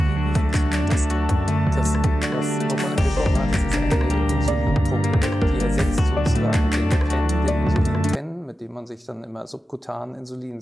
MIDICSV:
0, 0, Header, 1, 9, 480
1, 0, Start_track
1, 0, Key_signature, -2, "minor"
1, 0, Tempo, 375000
1, 1892, Time_signature, 4, 2, 24, 8
1, 10435, End_track
2, 0, Start_track
2, 0, Title_t, "Synth pluck"
2, 0, Program_c, 0, 84
2, 4054, Note_on_c, 0, 72, 85
2, 4962, Note_off_c, 0, 72, 0
2, 5013, Note_on_c, 0, 70, 81
2, 5689, Note_off_c, 0, 70, 0
2, 5733, Note_on_c, 0, 74, 115
2, 6184, Note_off_c, 0, 74, 0
2, 6694, Note_on_c, 0, 72, 102
2, 6921, Note_off_c, 0, 72, 0
2, 6934, Note_on_c, 0, 70, 81
2, 7610, Note_off_c, 0, 70, 0
2, 7892, Note_on_c, 0, 74, 79
2, 8801, Note_off_c, 0, 74, 0
2, 8853, Note_on_c, 0, 72, 75
2, 9529, Note_off_c, 0, 72, 0
2, 9572, Note_on_c, 0, 74, 102
2, 10023, Note_off_c, 0, 74, 0
2, 10435, End_track
3, 0, Start_track
3, 0, Title_t, "Woodwind section"
3, 0, Program_c, 1, 71
3, 0, Note_on_c, 1, 66, 81
3, 0, Note_on_c, 1, 69, 72
3, 0, Note_on_c, 1, 74, 72
3, 0, Note_on_c, 1, 81, 88
3, 3761, Note_off_c, 1, 74, 0
3, 3774, Note_off_c, 1, 66, 0
3, 3774, Note_off_c, 1, 81, 0
3, 3775, Note_off_c, 1, 69, 0
3, 3814, Note_on_c, 1, 70, 73
3, 3815, Note_on_c, 1, 74, 75
3, 3815, Note_on_c, 1, 82, 89
3, 3816, Note_on_c, 1, 67, 83
3, 7437, Note_off_c, 1, 67, 0
3, 7437, Note_off_c, 1, 70, 0
3, 7437, Note_off_c, 1, 82, 0
3, 7654, Note_on_c, 1, 81, 87
3, 7655, Note_on_c, 1, 66, 82
3, 7656, Note_on_c, 1, 69, 75
3, 10435, Note_off_c, 1, 66, 0
3, 10435, Note_off_c, 1, 69, 0
3, 10435, Note_off_c, 1, 74, 0
3, 10435, Note_off_c, 1, 81, 0
3, 10435, End_track
4, 0, Start_track
4, 0, Title_t, "Clean electric guitar"
4, 0, Program_c, 2, 27
4, 0, Note_on_c, 2, 66, 107
4, 211, Note_on_c, 2, 62, 83
4, 450, Note_on_c, 2, 57, 85
4, 676, Note_off_c, 2, 66, 0
4, 691, Note_on_c, 2, 66, 84
4, 916, Note_off_c, 2, 62, 0
4, 932, Note_on_c, 2, 62, 96
4, 1156, Note_off_c, 2, 57, 0
4, 1172, Note_on_c, 2, 57, 78
4, 1397, Note_off_c, 2, 66, 0
4, 1412, Note_on_c, 2, 66, 89
4, 1877, Note_off_c, 2, 57, 0
4, 1892, Note_on_c, 2, 57, 92
4, 2372, Note_off_c, 2, 62, 0
4, 2598, Note_off_c, 2, 57, 0
4, 2614, Note_on_c, 2, 57, 83
4, 2838, Note_off_c, 2, 66, 0
4, 2853, Note_on_c, 2, 66, 101
4, 3092, Note_on_c, 2, 62, 83
4, 3316, Note_off_c, 2, 57, 0
4, 3332, Note_on_c, 2, 57, 93
4, 3558, Note_off_c, 2, 66, 0
4, 3573, Note_on_c, 2, 66, 90
4, 3808, Note_off_c, 2, 66, 0
4, 3812, Note_off_c, 2, 57, 0
4, 3812, Note_off_c, 2, 62, 0
4, 3814, Note_on_c, 2, 67, 107
4, 4054, Note_on_c, 2, 62, 87
4, 4294, Note_on_c, 2, 58, 89
4, 4519, Note_off_c, 2, 67, 0
4, 4534, Note_on_c, 2, 67, 84
4, 4758, Note_off_c, 2, 62, 0
4, 4774, Note_on_c, 2, 62, 106
4, 4998, Note_off_c, 2, 58, 0
4, 5013, Note_on_c, 2, 58, 80
4, 5238, Note_off_c, 2, 67, 0
4, 5253, Note_on_c, 2, 67, 99
4, 5716, Note_off_c, 2, 58, 0
4, 5731, Note_on_c, 2, 58, 92
4, 6213, Note_off_c, 2, 62, 0
4, 6437, Note_off_c, 2, 58, 0
4, 6453, Note_on_c, 2, 58, 83
4, 6677, Note_off_c, 2, 67, 0
4, 6693, Note_on_c, 2, 67, 105
4, 6933, Note_on_c, 2, 62, 78
4, 7158, Note_off_c, 2, 58, 0
4, 7173, Note_on_c, 2, 58, 92
4, 7397, Note_off_c, 2, 67, 0
4, 7412, Note_on_c, 2, 67, 89
4, 7649, Note_off_c, 2, 67, 0
4, 7652, Note_off_c, 2, 62, 0
4, 7653, Note_off_c, 2, 58, 0
4, 7654, Note_on_c, 2, 66, 108
4, 7892, Note_on_c, 2, 62, 84
4, 8132, Note_on_c, 2, 57, 84
4, 8358, Note_off_c, 2, 66, 0
4, 8373, Note_on_c, 2, 66, 84
4, 8597, Note_off_c, 2, 62, 0
4, 8613, Note_on_c, 2, 62, 97
4, 8838, Note_off_c, 2, 57, 0
4, 8854, Note_on_c, 2, 57, 82
4, 9078, Note_off_c, 2, 66, 0
4, 9093, Note_on_c, 2, 66, 91
4, 9558, Note_off_c, 2, 57, 0
4, 9574, Note_on_c, 2, 57, 96
4, 10052, Note_off_c, 2, 62, 0
4, 10277, Note_off_c, 2, 57, 0
4, 10292, Note_on_c, 2, 57, 85
4, 10435, Note_off_c, 2, 57, 0
4, 10435, Note_off_c, 2, 66, 0
4, 10435, End_track
5, 0, Start_track
5, 0, Title_t, "Synth keys"
5, 0, Program_c, 3, 88
5, 0, Note_on_c, 3, 50, 98
5, 179, Control_c, 3, 64, 127
5, 216, Note_on_c, 3, 54, 79
5, 452, Note_on_c, 3, 57, 90
5, 690, Note_on_c, 3, 62, 87
5, 933, Note_on_c, 3, 74, 93
5, 1159, Note_off_c, 3, 62, 0
5, 1172, Note_off_c, 3, 50, 0
5, 1175, Note_on_c, 3, 62, 84
5, 1400, Note_off_c, 3, 57, 0
5, 1414, Note_off_c, 3, 54, 0
5, 1416, Note_on_c, 3, 57, 79
5, 1655, Note_on_c, 3, 54, 76
5, 1888, Note_on_c, 3, 50, 97
5, 2120, Note_off_c, 3, 54, 0
5, 2133, Note_off_c, 3, 74, 0
5, 2135, Note_on_c, 3, 54, 73
5, 2358, Note_off_c, 3, 57, 0
5, 2373, Note_off_c, 3, 62, 0
5, 2373, Note_on_c, 3, 57, 97
5, 2613, Note_on_c, 3, 62, 81
5, 2849, Note_on_c, 3, 74, 95
5, 3078, Note_off_c, 3, 62, 0
5, 3090, Note_off_c, 3, 50, 0
5, 3093, Note_on_c, 3, 62, 85
5, 3315, Note_off_c, 3, 57, 0
5, 3330, Note_on_c, 3, 57, 91
5, 3334, Note_off_c, 3, 54, 0
5, 3572, Note_on_c, 3, 54, 76
5, 3810, Note_off_c, 3, 74, 0
5, 3811, Note_off_c, 3, 57, 0
5, 3812, Note_off_c, 3, 54, 0
5, 3812, Note_off_c, 3, 62, 0
5, 3817, Note_on_c, 3, 46, 96
5, 3829, Control_c, 3, 64, 0
5, 4030, Control_c, 3, 64, 127
5, 4049, Note_on_c, 3, 50, 83
5, 4288, Note_on_c, 3, 55, 91
5, 4532, Note_on_c, 3, 58, 90
5, 4775, Note_on_c, 3, 62, 93
5, 4998, Note_off_c, 3, 58, 0
5, 5013, Note_on_c, 3, 58, 80
5, 5015, Note_off_c, 3, 46, 0
5, 5233, Note_off_c, 3, 55, 0
5, 5248, Note_on_c, 3, 55, 89
5, 5250, Note_off_c, 3, 50, 0
5, 5490, Note_on_c, 3, 50, 77
5, 5736, Note_on_c, 3, 43, 91
5, 5957, Note_off_c, 3, 50, 0
5, 5973, Note_off_c, 3, 62, 0
5, 5973, Note_on_c, 3, 50, 83
5, 6201, Note_off_c, 3, 55, 0
5, 6213, Note_off_c, 3, 58, 0
5, 6217, Note_on_c, 3, 55, 100
5, 6452, Note_on_c, 3, 58, 84
5, 6692, Note_on_c, 3, 62, 93
5, 6917, Note_off_c, 3, 58, 0
5, 6932, Note_on_c, 3, 58, 93
5, 6934, Note_off_c, 3, 43, 0
5, 7155, Note_off_c, 3, 55, 0
5, 7170, Note_on_c, 3, 55, 90
5, 7172, Note_off_c, 3, 50, 0
5, 7412, Note_on_c, 3, 50, 82
5, 7638, Note_off_c, 3, 50, 0
5, 7651, Note_off_c, 3, 55, 0
5, 7652, Note_off_c, 3, 58, 0
5, 7652, Note_off_c, 3, 62, 0
5, 7654, Note_on_c, 3, 50, 105
5, 7670, Control_c, 3, 64, 0
5, 7885, Control_c, 3, 64, 127
5, 7898, Note_on_c, 3, 54, 78
5, 8132, Note_on_c, 3, 57, 94
5, 8373, Note_on_c, 3, 62, 90
5, 8614, Note_on_c, 3, 74, 98
5, 8841, Note_off_c, 3, 62, 0
5, 8853, Note_off_c, 3, 50, 0
5, 8857, Note_on_c, 3, 62, 82
5, 9083, Note_off_c, 3, 57, 0
5, 9095, Note_off_c, 3, 54, 0
5, 9098, Note_on_c, 3, 57, 85
5, 9336, Note_on_c, 3, 54, 79
5, 9571, Note_on_c, 3, 50, 101
5, 9800, Note_off_c, 3, 54, 0
5, 9813, Note_off_c, 3, 74, 0
5, 9816, Note_on_c, 3, 54, 74
5, 10038, Note_off_c, 3, 57, 0
5, 10053, Note_on_c, 3, 57, 96
5, 10054, Note_off_c, 3, 62, 0
5, 10294, Note_on_c, 3, 62, 82
5, 10435, Note_off_c, 3, 50, 0
5, 10435, Note_off_c, 3, 54, 0
5, 10435, Note_off_c, 3, 57, 0
5, 10435, Note_off_c, 3, 62, 0
5, 10435, End_track
6, 0, Start_track
6, 0, Title_t, "808-style bass"
6, 0, Program_c, 4, 38
6, 0, Note_on_c, 4, 38, 111
6, 432, Note_off_c, 4, 38, 0
6, 451, Note_on_c, 4, 38, 107
6, 682, Note_off_c, 4, 38, 0
6, 690, Note_on_c, 4, 38, 107
6, 1052, Note_on_c, 4, 42, 102
6, 1071, Note_off_c, 4, 38, 0
6, 1166, Note_off_c, 4, 42, 0
6, 1171, Note_on_c, 4, 38, 110
6, 1632, Note_off_c, 4, 38, 0
6, 1653, Note_on_c, 4, 42, 108
6, 2113, Note_off_c, 4, 42, 0
6, 2132, Note_on_c, 4, 38, 110
6, 2593, Note_off_c, 4, 38, 0
6, 2611, Note_on_c, 4, 38, 103
6, 2842, Note_off_c, 4, 38, 0
6, 3812, Note_on_c, 4, 31, 113
6, 4157, Note_off_c, 4, 31, 0
6, 4172, Note_on_c, 4, 31, 102
6, 4518, Note_off_c, 4, 31, 0
6, 4531, Note_on_c, 4, 30, 108
6, 4992, Note_off_c, 4, 30, 0
6, 5011, Note_on_c, 4, 38, 105
6, 5933, Note_off_c, 4, 38, 0
6, 5974, Note_on_c, 4, 31, 107
6, 6085, Note_off_c, 4, 31, 0
6, 6093, Note_on_c, 4, 43, 104
6, 6553, Note_off_c, 4, 43, 0
6, 6573, Note_on_c, 4, 43, 103
6, 6918, Note_off_c, 4, 43, 0
6, 6932, Note_on_c, 4, 31, 110
6, 7393, Note_off_c, 4, 31, 0
6, 7413, Note_on_c, 4, 31, 109
6, 7643, Note_off_c, 4, 31, 0
6, 7652, Note_on_c, 4, 38, 114
6, 7998, Note_off_c, 4, 38, 0
6, 8013, Note_on_c, 4, 45, 105
6, 8358, Note_off_c, 4, 45, 0
6, 8372, Note_on_c, 4, 38, 108
6, 8733, Note_on_c, 4, 42, 97
6, 8752, Note_off_c, 4, 38, 0
6, 8844, Note_off_c, 4, 42, 0
6, 8851, Note_on_c, 4, 38, 109
6, 9773, Note_off_c, 4, 38, 0
6, 9812, Note_on_c, 4, 38, 106
6, 9924, Note_off_c, 4, 38, 0
6, 9932, Note_on_c, 4, 42, 102
6, 10393, Note_off_c, 4, 42, 0
6, 10435, End_track
7, 0, Start_track
7, 0, Title_t, "Impact"
7, 0, Program_c, 5, 103
7, 3813, Note_on_c, 5, 60, 89
7, 5732, Note_off_c, 5, 60, 0
7, 10435, End_track
8, 0, Start_track
8, 0, Title_t, "Swell"
8, 0, Program_c, 6, 103
8, 1892, Note_on_c, 6, 60, 86
8, 3812, Note_off_c, 6, 60, 0
8, 10435, End_track
9, 0, Start_track
9, 0, Title_t, "Drums"
9, 451, Note_on_c, 9, 36, 89
9, 451, Note_on_c, 9, 42, 68
9, 579, Note_off_c, 9, 36, 0
9, 579, Note_off_c, 9, 42, 0
9, 688, Note_on_c, 9, 42, 69
9, 690, Note_on_c, 9, 39, 97
9, 691, Note_on_c, 9, 36, 96
9, 816, Note_off_c, 9, 42, 0
9, 818, Note_off_c, 9, 39, 0
9, 819, Note_off_c, 9, 36, 0
9, 931, Note_on_c, 9, 39, 118
9, 933, Note_on_c, 9, 42, 79
9, 1059, Note_off_c, 9, 39, 0
9, 1061, Note_off_c, 9, 42, 0
9, 1168, Note_on_c, 9, 42, 63
9, 1170, Note_on_c, 9, 36, 96
9, 1173, Note_on_c, 9, 39, 67
9, 1296, Note_off_c, 9, 42, 0
9, 1298, Note_off_c, 9, 36, 0
9, 1301, Note_off_c, 9, 39, 0
9, 1408, Note_on_c, 9, 42, 64
9, 1536, Note_off_c, 9, 42, 0
9, 1652, Note_on_c, 9, 36, 85
9, 1653, Note_on_c, 9, 42, 81
9, 1780, Note_off_c, 9, 36, 0
9, 1781, Note_off_c, 9, 42, 0
9, 1891, Note_on_c, 9, 42, 78
9, 2019, Note_off_c, 9, 42, 0
9, 2372, Note_on_c, 9, 42, 68
9, 2492, Note_on_c, 9, 37, 64
9, 2500, Note_off_c, 9, 42, 0
9, 2608, Note_on_c, 9, 42, 68
9, 2611, Note_on_c, 9, 36, 95
9, 2620, Note_off_c, 9, 37, 0
9, 2736, Note_off_c, 9, 42, 0
9, 2739, Note_off_c, 9, 36, 0
9, 2851, Note_on_c, 9, 39, 117
9, 2853, Note_on_c, 9, 42, 81
9, 2972, Note_on_c, 9, 37, 86
9, 2979, Note_off_c, 9, 39, 0
9, 2981, Note_off_c, 9, 42, 0
9, 3100, Note_off_c, 9, 37, 0
9, 3332, Note_on_c, 9, 42, 39
9, 3453, Note_off_c, 9, 42, 0
9, 3453, Note_on_c, 9, 42, 62
9, 3571, Note_on_c, 9, 39, 95
9, 3573, Note_on_c, 9, 46, 80
9, 3581, Note_off_c, 9, 42, 0
9, 3699, Note_off_c, 9, 39, 0
9, 3701, Note_off_c, 9, 46, 0
9, 3810, Note_on_c, 9, 42, 84
9, 3811, Note_on_c, 9, 49, 103
9, 3812, Note_on_c, 9, 36, 126
9, 3938, Note_off_c, 9, 42, 0
9, 3939, Note_off_c, 9, 49, 0
9, 3940, Note_off_c, 9, 36, 0
9, 4172, Note_on_c, 9, 36, 99
9, 4291, Note_on_c, 9, 42, 69
9, 4300, Note_off_c, 9, 36, 0
9, 4419, Note_off_c, 9, 42, 0
9, 4528, Note_on_c, 9, 42, 68
9, 4530, Note_on_c, 9, 39, 96
9, 4531, Note_on_c, 9, 36, 96
9, 4656, Note_off_c, 9, 42, 0
9, 4658, Note_off_c, 9, 39, 0
9, 4659, Note_off_c, 9, 36, 0
9, 4771, Note_on_c, 9, 39, 125
9, 4772, Note_on_c, 9, 42, 79
9, 4899, Note_off_c, 9, 39, 0
9, 4900, Note_off_c, 9, 42, 0
9, 5007, Note_on_c, 9, 42, 65
9, 5011, Note_on_c, 9, 36, 98
9, 5012, Note_on_c, 9, 39, 72
9, 5132, Note_on_c, 9, 37, 93
9, 5135, Note_off_c, 9, 42, 0
9, 5139, Note_off_c, 9, 36, 0
9, 5140, Note_off_c, 9, 39, 0
9, 5249, Note_on_c, 9, 42, 65
9, 5260, Note_off_c, 9, 37, 0
9, 5377, Note_off_c, 9, 42, 0
9, 5494, Note_on_c, 9, 42, 82
9, 5622, Note_off_c, 9, 42, 0
9, 5731, Note_on_c, 9, 42, 86
9, 5859, Note_off_c, 9, 42, 0
9, 6093, Note_on_c, 9, 36, 97
9, 6213, Note_on_c, 9, 42, 69
9, 6221, Note_off_c, 9, 36, 0
9, 6341, Note_off_c, 9, 42, 0
9, 6449, Note_on_c, 9, 42, 69
9, 6573, Note_on_c, 9, 36, 92
9, 6577, Note_off_c, 9, 42, 0
9, 6692, Note_on_c, 9, 39, 120
9, 6694, Note_on_c, 9, 42, 82
9, 6701, Note_off_c, 9, 36, 0
9, 6814, Note_on_c, 9, 37, 91
9, 6820, Note_off_c, 9, 39, 0
9, 6822, Note_off_c, 9, 42, 0
9, 6932, Note_on_c, 9, 36, 101
9, 6942, Note_off_c, 9, 37, 0
9, 7060, Note_off_c, 9, 36, 0
9, 7169, Note_on_c, 9, 42, 64
9, 7297, Note_off_c, 9, 42, 0
9, 7413, Note_on_c, 9, 36, 88
9, 7413, Note_on_c, 9, 39, 93
9, 7415, Note_on_c, 9, 46, 78
9, 7541, Note_off_c, 9, 36, 0
9, 7541, Note_off_c, 9, 39, 0
9, 7543, Note_off_c, 9, 46, 0
9, 7652, Note_on_c, 9, 42, 83
9, 7653, Note_on_c, 9, 36, 123
9, 7780, Note_off_c, 9, 42, 0
9, 7781, Note_off_c, 9, 36, 0
9, 8013, Note_on_c, 9, 36, 99
9, 8133, Note_on_c, 9, 42, 69
9, 8141, Note_off_c, 9, 36, 0
9, 8261, Note_off_c, 9, 42, 0
9, 8369, Note_on_c, 9, 42, 71
9, 8371, Note_on_c, 9, 39, 92
9, 8372, Note_on_c, 9, 36, 95
9, 8497, Note_off_c, 9, 42, 0
9, 8499, Note_off_c, 9, 39, 0
9, 8500, Note_off_c, 9, 36, 0
9, 8612, Note_on_c, 9, 39, 122
9, 8614, Note_on_c, 9, 42, 80
9, 8740, Note_off_c, 9, 39, 0
9, 8742, Note_off_c, 9, 42, 0
9, 8849, Note_on_c, 9, 42, 66
9, 8851, Note_on_c, 9, 36, 98
9, 8854, Note_on_c, 9, 39, 70
9, 8974, Note_on_c, 9, 37, 91
9, 8977, Note_off_c, 9, 42, 0
9, 8979, Note_off_c, 9, 36, 0
9, 8982, Note_off_c, 9, 39, 0
9, 9090, Note_on_c, 9, 42, 64
9, 9102, Note_off_c, 9, 37, 0
9, 9218, Note_off_c, 9, 42, 0
9, 9334, Note_on_c, 9, 42, 81
9, 9462, Note_off_c, 9, 42, 0
9, 9572, Note_on_c, 9, 42, 84
9, 9700, Note_off_c, 9, 42, 0
9, 9932, Note_on_c, 9, 36, 99
9, 10052, Note_on_c, 9, 42, 70
9, 10060, Note_off_c, 9, 36, 0
9, 10172, Note_on_c, 9, 37, 63
9, 10180, Note_off_c, 9, 42, 0
9, 10291, Note_on_c, 9, 42, 71
9, 10300, Note_off_c, 9, 37, 0
9, 10351, Note_off_c, 9, 42, 0
9, 10351, Note_on_c, 9, 42, 61
9, 10435, Note_off_c, 9, 42, 0
9, 10435, End_track
0, 0, End_of_file